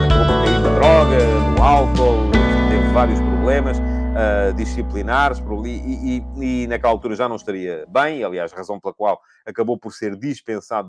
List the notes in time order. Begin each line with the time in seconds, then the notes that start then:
Already playing: D2 D3 A3 D4 F#4 B4
0.10 E4, kick, closed hi-hat
0.28 A1 A3 D4 F#4 B4, closed hi-hat
0.46 F#4, closed hi-hat
0.64 A3 D4 F#4 C#5, closed hi-hat
0.82 C#2 D4, closed hi-hat
1.01 closed hi-hat
1.20 closed hi-hat
1.39 closed hi-hat
1.57 B1, kick, closed hi-hat
1.76 closed hi-hat
1.95 snare
2.32 B1 A3 B3 D4 F#4 B4, kick, ride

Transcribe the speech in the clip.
acabou por cair na droga, no álcool, enfim, teve vários problemas uh, disciplinares e, e, e, naquela altura já não estaria bem, aliás, razão pela qual acabou por ser dispensado